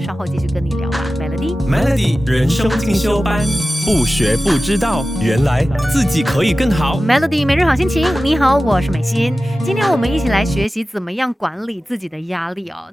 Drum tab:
HH |x---x---x---x---xxxxx---x-x-o---|x---x---x---o---x---x---x---o---|x---x---x---o---x---x---x---o---|x---x---x---o---x---x---x---o---|
CP |----------------x-x-------------|----------------x---------------|----------------x---------------|----------------x---------------|
SD |--------------------------------|--------------------------------|--------------------------------|--------------------------------|

HH |x---x---x---x---xxxxx---x-x-o---|x---x---x---o---x---x---x---o---|
CP |----------------x-x-------------|----------------x---------------|
SD |------------------r-------------|------------------r-------------|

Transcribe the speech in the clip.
稍后继续跟你聊吧。Melody，Melody 人生进修班，不学不知道，原来自己可以更好。Melody 每日好心情，你好，我是美心。今天我们一起来学习怎么样管理自己的压力哦。